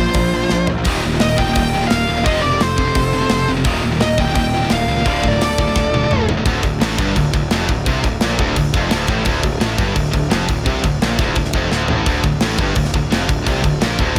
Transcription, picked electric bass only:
0.14 0.43 A#1 loud
0.51 0.65 A#1 loud
0.69 0.83 A#1 loud
0.85 1.00 D#1 loud
1.05 1.18 D#1 loud
1.22 1.36 D#1 loud
1.38 1.52 D#1 medium
1.56 1.84 D#1 loud
1.91 2.05 D#1 loud
2.09 2.23 D#1 medium
2.26 2.40 F1 loud
2.43 2.58 F1 loud
2.60 2.89 F1 medium
2.95 3.24 F1 loud
3.30 3.45 F1 loud
3.48 3.62 F1 loud
3.65 3.79 D#1 loud
3.83 3.98 D#1 loud
4.00 4.15 D#1 loud
4.18 4.33 D#1 medium
4.35 4.64 D#1 loud
4.71 4.85 D#1 loud
4.88 5.02 C#2 loud
5.05 5.20 D1 loud
5.24 5.38 D1 loud
5.41 5.70 D1 medium
5.75 6.04 D1 loud
6.11 6.25 D1 loud
6.28 6.43 D1 loud
6.45 6.62 D1 medium
6.63 6.80 D1 medium
6.81 6.97 A1 loud
6.98 7.15 G1 loud
7.16 7.33 D1 medium
7.33 7.50 D1 medium
7.51 7.68 F1 loud
7.69 7.85 D1 medium
7.86 8.03 C2 medium
8.04 8.20 D1 medium
8.22 8.38 A#1 medium
8.39 8.56 D1 loud
8.56 8.73 D1 medium
8.73 8.90 F1 loud
8.91 9.07 D1 loud
9.08 9.25 A1 loud
9.26 9.42 D1 loud
9.43 9.60 D1 medium
9.61 9.77 A1 loud
9.78 9.95 G1 loud
9.96 10.13 D1 medium
10.13 10.30 D1 medium
10.32 10.48 F1 loud
10.49 10.65 D1 medium
10.65 10.82 C2 loud
10.83 11.00 D1 medium
11.01 11.18 A#1 loud
11.18 11.35 D1 loud
11.36 11.52 D1 medium
11.54 11.70 F1 medium
11.71 11.88 D1 loud
11.89 12.06 A1 loud
12.06 12.23 D1 medium
12.23 12.40 D1 medium
12.41 12.58 A1 loud
12.58 12.75 G1 loud
12.76 12.93 D1 medium
12.93 13.10 D1 medium
13.11 13.28 F1 loud
13.29 13.45 D1 medium
13.47 13.63 C2 loud
13.64 13.80 D1 medium
13.81 13.98 A#1 medium
13.99 14.15 D1 loud

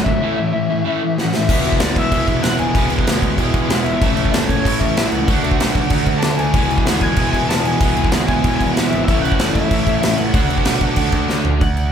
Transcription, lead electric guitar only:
0.04 1.12 E5 medium
1.21 1.36 F#5 medium
1.36 1.80 E5 medium
1.80 1.98 D5 medium
1.98 2.25 E5 loud
2.27 2.42 E5 medium
2.42 2.59 F#5 loud
2.59 2.89 G#5 loud
3.70 3.84 F#5 medium
3.84 4.34 E5 loud
4.32 4.37 D5 loud
4.49 4.82 C#5 medium
4.80 5.09 E5 loud
5.09 6.19 F#5 loud
6.19 6.37 A5 medium
6.37 6.86 G#5 loud
6.86 7.01 F#5 loud
7.01 7.30 G#5 loud
7.31 7.48 G#5 loud
7.49 7.65 A5 loud
7.65 8.11 G#5 loud
8.12 8.27 F#5 loud
8.28 8.55 G#5 loud
8.56 8.72 G#5 loud
8.73 8.78 F#5 medium
8.87 9.03 E5 loud
9.04 9.21 E5 loud
9.21 9.53 F#5 loud
9.53 10.00 E5 loud
10.02 10.19 E5 medium
10.16 11.24 F#5 medium
11.62 11.92 F#5 medium

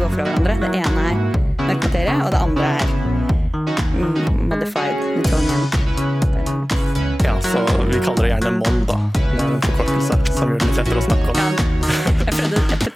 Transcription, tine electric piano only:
0.00 0.12 F#2 loud
0.12 0.28 F#3 medium
0.37 0.52 F#2 medium
0.61 0.77 F#3 loud
0.85 1.01 F#3 loud
1.10 1.26 G#2 medium
1.34 1.50 C#2 loud
1.59 1.75 C#3 loud
1.83 1.99 C#2 medium
2.08 2.23 C#3 loud
2.32 2.48 C#2 medium
2.56 2.72 C#3 loud
2.81 2.96 C#3 medium
3.05 3.21 A#1 medium
3.29 3.45 D#2 loud
3.54 3.70 D#3 medium
3.78 3.94 D#2 loud
4.03 4.27 D#3 medium
4.27 4.43 G#2 medium
4.51 4.67 G#3 loud
5.24 5.40 C#2 loud
5.49 5.65 C#3 medium
5.73 5.89 C#2 loud
5.98 6.22 C#3 medium
6.22 6.38 C#2 loud
6.47 6.62 C#3 medium
6.71 6.95 C#3 loud
6.95 7.11 C#2 medium
7.20 7.35 F#2 loud
7.44 7.60 F#3 loud
7.68 7.93 F#2 loud
7.93 8.09 F#3 medium
8.17 8.33 F#2 loud
8.42 8.57 F#3 loud
8.66 8.82 F#3 loud
8.90 9.06 G#2 medium
9.15 9.30 C#2 loud
9.39 9.55 C#3 loud
9.63 9.79 C#2 medium
9.88 10.04 C#3 loud
10.12 10.28 C#2 loud
10.37 10.53 C#3 loud
10.61 10.77 C#3 loud
10.85 11.01 A#1 medium
11.10 11.26 D#2 loud
11.34 11.50 D#3 loud
11.59 11.83 D#2 loud
11.83 11.99 D#3 loud
12.07 12.23 D#2 loud
12.32 12.48 D#3 loud
12.56 12.72 D#3 loud
12.81 12.86 G#2 medium

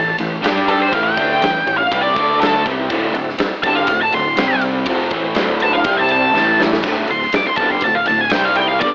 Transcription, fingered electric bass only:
0.00 0.17 A1 medium
0.18 0.41 A1 medium
0.42 0.89 G2 loud
0.92 1.16 A1 medium
1.17 1.40 D2 medium
1.42 1.65 A1 medium
1.66 1.90 A1 medium
1.91 2.14 C2 medium
2.16 2.62 D2 loud
2.66 2.89 C2 loud
2.90 3.12 D1 medium
3.12 3.37 D1 medium
3.39 muted fingered electric bass stroke soft
3.63 3.87 G1 loud
3.88 4.11 D1 medium
4.12 4.36 D1 medium
4.36 4.83 C2 loud
4.86 5.10 F1 medium
5.11 5.35 A1 loud
5.35 5.82 D1 loud
5.84 6.31 C2 medium
6.34 6.81 A1 loud
6.83 7.07 D1 medium
7.08 7.32 D1 medium
7.32 muted fingered electric bass stroke soft
7.57 7.81 G1 medium
7.82 8.06 D1 medium
8.08 8.32 D1 medium
8.33 8.79 C2 medium
8.81 8.95 G1 medium

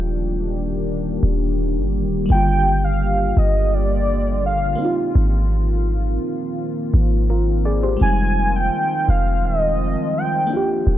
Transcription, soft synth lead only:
2.31 2.86 G5 loud
2.84 3.40 F5 loud
3.38 3.76 D#5 medium
3.74 4.45 D5 medium
4.46 4.95 F5 medium
8.02 8.57 G#5 loud
8.56 9.11 G5 loud
9.09 9.47 F5 medium
9.45 10.19 D#5 loud
10.17 10.70 G5 medium

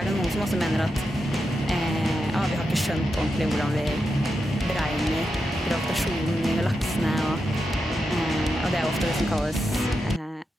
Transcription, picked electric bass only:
0.04 0.13 C#1 medium
0.13 0.22 C#1 medium
0.24 0.31 C#1 loud
0.31 0.40 C#1 medium
0.41 0.49 C#1 medium
0.50 0.59 C#1 medium
0.59 0.68 E1 medium
0.69 0.86 C#1 medium
0.87 muted picked electric bass stroke soft
0.96 1.04 B1 medium
1.05 1.13 C#1 medium
1.13 1.22 C#1 medium
1.22 1.31 C#1 medium
1.32 1.40 A1 medium
1.41 1.50 C#1 medium
1.51 1.59 C#1 medium
1.60 1.68 C#1 medium
1.69 1.85 C#1 medium
1.85 1.93 C#1 medium
1.94 2.02 C#1 medium
2.03 2.12 E1 medium
2.13 2.21 C#1 medium
2.22 2.30 C#1 medium
2.31 2.40 C#1 medium
2.41 2.49 F#1 medium
2.50 2.59 C#1 medium
2.60 2.68 C#1 medium
2.69 2.77 C#1 medium
2.78 2.86 C#1 medium
2.87 2.96 C#1 medium
2.97 3.05 C#1 medium
3.05 3.13 C#1 medium
3.14 3.23 C#1 medium
3.24 3.32 C#1 medium
3.33 3.41 C#1 medium
3.42 3.50 C#1 medium
3.52 3.60 E1 medium
3.61 3.77 C#1 medium
3.79 muted picked electric bass stroke soft
3.87 3.96 B1 medium
3.96 4.05 C#1 medium
4.06 4.14 C#1 medium
4.15 4.23 C#1 medium
4.24 4.32 A1 medium
4.33 4.41 C#1 medium
4.43 4.51 C#1 medium
4.51 4.60 C#1 medium
4.61 4.77 F#1 medium
4.79 4.96 D#1 medium
4.98 5.06 A1 medium
5.07 5.15 G#1 medium
5.17 5.33 C#1 medium
5.34 5.42 D#1 medium
5.44 5.52 F#1 loud
5.52 5.69 E1 medium
5.71 5.96 C#1 loud
5.98 6.06 A1 medium
6.07 6.15 C#1 medium
6.17 6.25 C#1 medium
6.27 6.34 C#1 medium
6.36 6.44 C#1 medium
6.44 6.52 E1 medium
6.55 6.71 C#1 medium
6.74 muted picked electric bass stroke soft
6.81 6.89 B1 medium
6.93 6.99 C#1 medium
7.01 7.08 C#1 medium
7.11 7.18 C#1 medium
7.20 7.27 A1 medium
7.29 7.36 C#1 medium
7.38 7.45 C#1 medium
7.46 7.54 C#1 medium
7.55 7.71 F#1 medium
7.74 7.90 D#1 medium
7.92 7.99 A1 medium
8.01 8.08 G#1 medium
8.11 8.26 C#1 medium
8.29 8.36 D#1 medium
8.37 8.45 F#1 medium
8.46 8.63 E1 medium
8.65 8.90 C#1 medium
8.92 9.00 A1 medium
9.01 9.18 C#1 loud
9.20 9.36 C#1 medium
9.56 9.73 C#1 medium
9.74 9.91 B1 loud
9.92 10.09 C#1 medium
10.10 10.16 C#1 medium

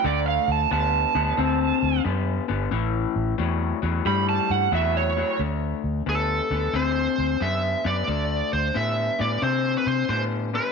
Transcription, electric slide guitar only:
0.06 0.27 D5 loud
0.28 0.49 F5 loud
0.52 0.72 A5 medium
0.73 2.02 A5 loud
4.07 4.28 B5 loud
4.29 4.50 A5 loud
4.51 4.72 F#5 medium
4.75 4.95 E5 loud
4.97 5.39 C#5 loud

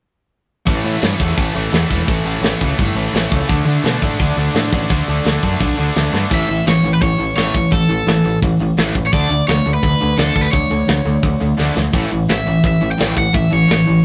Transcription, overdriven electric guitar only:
6.35 6.67 E5 loud
6.68 6.93 C#5 medium
6.94 7.02 B4 medium
7.03 7.35 C#5 medium
7.36 7.73 C#5 medium
7.73 8.38 A4 medium
9.07 9.13 C#5 medium
9.13 9.45 D5 loud
9.47 9.74 C#5 loud
9.74 10.19 B4 loud
10.18 10.45 A4 medium
10.41 10.51 B4 medium
10.52 11.54 C#5 loud
12.31 12.66 E5 loud
12.67 12.91 E5 loud
12.92 13.18 G5 loud
13.18 13.35 F#5 medium
13.35 13.53 E5 loud
13.53 14.04 C#5 medium

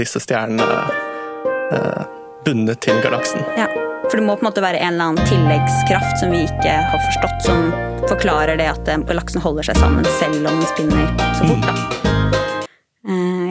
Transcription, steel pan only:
0.61 0.89 A#4 medium
0.89 1.47 D5 medium
1.45 1.58 C5 medium
1.73 2.27 A#4 medium
2.89 3.01 C5 medium
3.18 3.24 D#5 medium
3.26 3.33 D#5 medium
3.34 3.40 D#5 medium
3.41 3.46 D#5 medium
3.48 3.55 D#5 medium
3.56 3.63 D#5 medium
3.64 3.71 D#5 medium
3.76 3.88 A#4 medium
4.04 4.57 C5 medium
5.18 5.31 D#5 medium
5.46 5.53 G5 medium
5.54 5.60 G5 medium
5.61 5.67 G5 medium
5.68 5.74 G5 medium
5.75 5.83 G5 medium
5.84 5.90 G5 medium
5.91 5.99 G5 medium
6.02 6.32 F5 medium
6.30 6.58 D#5 medium
6.59 6.66 G5 medium
6.67 6.74 G5 medium
6.75 6.81 G5 medium
6.82 6.87 G5 medium
6.88 6.95 G5 medium
6.97 7.03 G5 medium
7.04 7.12 G5 medium
7.16 7.46 F5 medium
7.45 7.75 A#4 medium
7.73 8.04 D5 medium
8.03 8.16 C5 medium
8.32 9.14 A#4 medium
9.77 9.89 A#4 medium
10.06 10.58 C5 medium
10.64 10.92 D5 medium
10.92 11.18 D#5 medium
11.20 11.72 G5 medium
12.05 12.34 A#4 medium
12.32 12.66 C5 medium

